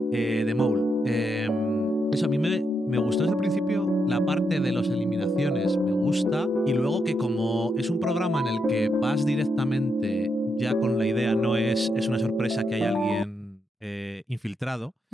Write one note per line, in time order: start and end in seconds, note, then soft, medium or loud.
0.00 0.59 A3 loud
0.00 0.59 D4 medium
0.00 0.59 F#4 medium
0.00 0.60 B4 loud
0.59 1.24 A3 loud
0.59 1.25 D4 medium
0.59 1.25 F#4 medium
0.59 1.25 B4 loud
1.48 2.35 A3 medium
1.48 2.36 D4 medium
1.48 2.36 F#4 medium
1.48 2.36 C#5 loud
2.97 3.27 A3 loud
2.97 3.26 D4 medium
2.97 3.27 F#4 medium
2.97 3.27 C#5 loud
3.27 3.75 F#3 medium
3.27 3.75 D4 medium
3.27 3.75 E4 medium
3.27 3.75 C#5 loud
3.87 4.09 F#3 medium
3.87 4.09 D4 medium
3.87 4.09 E4 medium
3.87 4.09 C#5 medium
4.17 4.23 F3 medium
4.17 5.04 D4 medium
4.17 5.04 E4 medium
4.17 5.04 C#5 medium
4.23 5.07 F#3 medium
5.21 5.35 F#4 medium
5.21 5.35 B4 medium
5.36 5.50 F#4 medium
5.36 5.50 C#5 medium
5.51 5.79 B4 soft
5.51 5.79 E5 medium
5.65 6.13 F#3 medium
5.65 6.13 D4 medium
5.65 6.13 E4 medium
5.65 6.13 C5 medium
6.25 6.47 A3 medium
6.25 6.47 E4 medium
6.25 6.47 F4 medium
6.25 6.47 G4 medium
6.25 6.47 B4 medium
6.55 7.42 A3 medium
6.55 7.42 E4 medium
6.55 7.42 F4 medium
6.55 7.43 G4 medium
6.55 7.43 B4 medium
8.04 8.32 E5 medium
8.34 8.61 B5 medium
8.63 8.85 A3 medium
8.63 8.85 D4 medium
8.63 8.86 E4 medium
8.63 8.86 C5 medium
8.93 9.80 A3 medium
8.93 9.80 D4 medium
8.93 9.81 E4 medium
8.93 9.81 C5 medium
10.70 11.19 A3 medium
10.70 11.19 E4 medium
10.70 11.19 G4 medium
10.70 11.19 C#5 loud
11.31 12.18 A3 medium
11.31 12.19 E4 medium
11.31 12.19 G4 medium
11.31 11.38 C5 medium
11.38 12.22 C#5 medium
12.51 12.78 E5 medium
12.80 12.87 F3 medium
12.80 13.23 D#4 medium
12.80 13.23 F4 medium
12.80 13.23 D5 medium
12.80 12.95 F5 medium
12.87 13.23 G3 medium
12.95 13.09 A5 medium
13.10 13.23 A#5 medium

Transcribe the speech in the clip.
Eh, de Mole. eh, eso a mí me, me gustó desde el principio, la parte de las eliminaciones me gusta, y luego que como es un programa en el que vas directamente ya con la idea, no es, es una sorpresa que hay alguien eh, infiltrado,